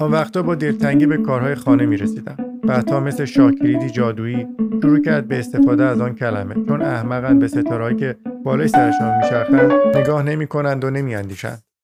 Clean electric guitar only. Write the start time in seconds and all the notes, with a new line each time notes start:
0.08 A3
0.44 B3
0.68 A3
0.81 A3
0.93 D4
1.17 A3
1.42 B3
1.67 C#4
1.79 D4
2.03 A3
2.39 B3
2.63 A3
2.75 A3
2.87 E4
3.12 B3
3.35 C#4
3.61 D4
3.74 E4
3.97 A3
4.34 B3
4.59 A3
4.72 A3
4.83 D4
5.08 A3
5.32 B3
5.57 C#4
5.70 D4
5.94 A3
6.31 B3
6.55 A3
6.68 A3
6.80 E4
7.03 B3
7.28 C#4
7.53 D4
7.66 E4
7.90 A3
8.26 B3
8.51 A3
8.63 A3
8.74 D4
8.99 A3
9.23 B3
9.48 C#4
9.60 D4
9.84 A3